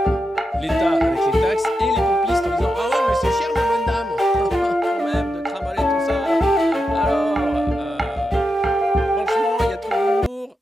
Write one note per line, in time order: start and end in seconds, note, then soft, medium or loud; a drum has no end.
0.00 0.38 G4 medium
0.00 0.36 G5 loud
0.04 0.34 A4 medium
0.04 0.34 D5 medium
0.04 0.35 F5 medium
0.04 bombo low medium
0.35 0.52 A4 medium
0.35 0.52 D5 medium
0.35 0.51 F5 medium
0.35 bombo rim medium
0.52 0.68 D5 soft
0.52 0.68 F5 soft
0.52 bombo low medium
0.68 0.99 E4 medium
0.68 1.13 E4 medium
0.68 1.00 A4 medium
0.68 1.00 C#5 medium
0.68 1.13 E5 medium
0.68 0.99 E5 medium
0.68 1.01 A5 medium
0.68 bombo low medium
1.00 1.16 E4 medium
1.00 1.15 A4 medium
1.00 1.16 E5 medium
1.00 1.14 A5 medium
1.00 bombo rim medium
1.00 bombo low medium
1.15 1.32 E4 soft
1.15 1.31 G4 medium
1.15 1.32 A4 soft
1.15 1.31 G5 medium
1.15 1.32 A5 soft
1.32 1.64 E4 medium
1.32 1.62 A4 medium
1.32 1.64 A4 medium
1.32 1.63 E5 medium
1.32 1.62 A5 medium
1.32 1.65 A5 medium
1.32 bombo low medium
1.63 1.81 E4 medium
1.63 1.94 A4 medium
1.63 1.80 A4 medium
1.63 1.80 E5 medium
1.63 1.79 A5 medium
1.63 1.68 A#5 medium
1.63 bombo rim medium
1.67 1.93 A5 medium
1.80 1.94 E4 soft
1.80 1.95 A4 soft
1.80 1.96 A5 soft
1.80 bombo low soft
1.95 2.26 G4 medium
1.95 2.26 A#4 medium
1.95 2.26 D5 medium
1.95 2.27 F5 medium
1.95 2.00 A5 medium
1.95 bombo low medium
1.99 2.25 G5 medium
2.27 2.42 F4 medium
2.27 2.44 A#4 medium
2.27 2.44 D5 medium
2.27 2.42 F5 medium
2.27 2.43 F5 medium
2.27 bombo low medium
2.42 2.61 F4 medium
2.42 2.60 D5 soft
2.42 2.60 F5 medium
2.42 2.60 F5 soft
2.42 bombo low soft
2.59 2.76 A4 medium
2.59 2.91 A#4 soft
2.59 2.92 D5 soft
2.59 2.92 F5 medium
2.59 2.76 A5 medium
2.59 bombo low medium
2.75 2.89 A#4 medium
2.75 2.90 A#5 medium
2.90 3.08 A#4 medium
2.90 3.20 C5 medium
2.90 3.08 D5 medium
2.90 3.07 F5 medium
2.90 3.21 C6 loud
2.90 bombo rim medium
3.08 3.24 D5 soft
3.08 3.24 F5 soft
3.08 bombo low medium
3.22 3.56 G4 medium
3.22 3.53 A#4 medium
3.22 3.55 A#4 medium
3.22 3.56 D5 medium
3.22 3.54 G5 medium
3.22 3.53 A#5 loud
3.22 3.56 A#5 medium
3.22 bombo low medium
3.54 4.14 A#4 medium
3.54 3.71 A#4 medium
3.54 3.71 D5 medium
3.54 3.71 G5 medium
3.54 4.15 A#5 loud
3.54 3.71 A#5 medium
3.54 bombo rim soft
3.54 bombo low medium
3.72 3.87 A#4 soft
3.72 3.87 D5 soft
3.72 3.87 A#5 medium
3.86 4.18 A#4 medium
3.86 4.18 D5 medium
3.86 4.18 G5 medium
3.86 4.19 A#5 medium
3.86 bombo low medium
4.18 4.48 G4 medium
4.18 4.35 A#4 medium
4.18 4.35 D5 medium
4.18 4.48 G5 medium
4.18 4.35 G5 medium
4.18 4.34 A#5 medium
4.18 bombo rim medium
4.34 4.50 A#4 soft
4.34 4.49 D5 medium
4.34 4.51 A#5 medium
4.34 bombo low soft
4.50 4.80 F4 medium
4.50 4.81 A4 medium
4.50 4.82 D5 medium
4.50 4.82 F5 medium
4.50 4.56 G5 medium
4.50 bombo low medium
4.55 4.80 F5 medium
4.82 5.00 F4 medium
4.82 4.98 A4 medium
4.82 4.98 D5 medium
4.82 4.96 F5 medium
4.82 5.01 F5 medium
4.82 bombo rim soft
4.98 5.46 D4 medium
4.98 5.12 D5 soft
4.98 5.47 D5 medium
4.98 5.13 F5 soft
5.12 5.43 A4 medium
5.12 5.44 D5 medium
5.12 5.45 F5 medium
5.12 bombo low medium
5.44 5.61 A4 medium
5.44 5.61 D5 medium
5.44 5.59 F5 medium
5.44 bombo rim medium
5.60 5.76 D5 soft
5.60 5.76 F5 medium
5.60 bombo low soft
5.77 6.27 C#4 medium
5.77 6.07 E4 medium
5.77 6.07 A4 medium
5.77 6.09 C#5 medium
5.77 5.84 D5 medium
5.77 6.07 E5 medium
5.77 6.08 A5 medium
5.77 bombo low medium
5.83 6.27 C#5 medium
6.08 6.24 E4 medium
6.08 6.23 A4 medium
6.08 6.25 E5 medium
6.08 6.22 A5 medium
6.08 bombo rim soft
6.08 bombo low medium
6.24 6.39 E4 soft
6.24 6.43 E4 medium
6.24 6.40 A4 soft
6.24 6.43 E5 medium
6.24 6.40 A5 soft
6.40 6.71 E4 medium
6.40 6.60 G4 medium
6.40 6.72 A4 medium
6.40 6.72 E5 medium
6.40 6.59 G5 loud
6.40 6.73 A5 medium
6.40 bombo low medium
6.57 6.73 E4 medium
6.57 6.73 E5 medium
6.72 7.03 C#4 medium
6.72 6.89 E4 medium
6.72 6.89 A4 soft
6.72 7.03 C#5 medium
6.72 6.89 E5 soft
6.72 6.88 A5 medium
6.72 bombo rim soft
6.88 7.05 E4 soft
6.88 7.04 A4 soft
6.88 7.05 A5 soft
6.88 bombo low soft
7.03 7.97 D4 medium
7.03 7.35 A4 medium
7.03 7.96 D5 medium
7.03 7.36 D5 medium
7.03 7.37 F5 medium
7.03 bombo low medium
7.36 7.52 A4 soft
7.36 7.53 D5 medium
7.36 7.52 F5 medium
7.36 bombo rim soft
7.36 bombo low soft
7.52 7.69 D5 soft
7.52 7.69 F5 soft
7.52 bombo low soft
7.67 8.00 A4 medium
7.67 8.00 D5 soft
7.67 bombo low medium
7.71 8.01 F5 medium
8.00 8.16 A4 medium
8.00 8.17 D5 medium
8.00 8.15 F5 medium
8.00 bombo rim medium
8.00 bombo low medium
8.16 8.33 D5 medium
8.16 8.32 F5 medium
8.16 bombo low medium
8.31 9.29 G4 medium
8.31 8.63 A4 medium
8.31 8.64 C5 medium
8.31 8.64 F5 medium
8.31 9.28 G5 loud
8.31 bombo low medium
8.64 8.80 A4 medium
8.64 8.80 C5 medium
8.64 8.80 F5 medium
8.64 bombo rim medium
8.64 bombo low medium
8.81 8.96 C5 soft
8.81 8.96 F5 soft
8.95 9.27 A4 medium
8.95 9.27 C5 medium
8.95 9.28 F5 medium
8.95 bombo low medium
9.26 9.58 A4 medium
9.26 9.43 A4 medium
9.26 9.43 C5 medium
9.26 9.42 F5 medium
9.26 9.58 A5 loud
9.26 bombo rim medium
9.43 9.59 C5 soft
9.43 9.59 F5 medium
9.58 9.65 A#4 medium
9.58 9.89 A#4 medium
9.58 9.90 D5 medium
9.58 9.90 F5 medium
9.58 9.64 A#5 medium
9.58 bombo low medium
9.82 9.93 A4 soft
9.82 9.93 A5 medium
9.91 10.24 G4 medium
9.91 10.06 A#4 medium
9.91 10.06 D5 medium
9.91 10.05 F5 medium
9.91 10.25 G5 loud
9.91 bombo rim medium
10.06 10.22 D5 soft
10.06 10.22 F5 soft
10.22 10.26 F4 medium
10.22 10.26 A#4 medium
10.22 bombo low medium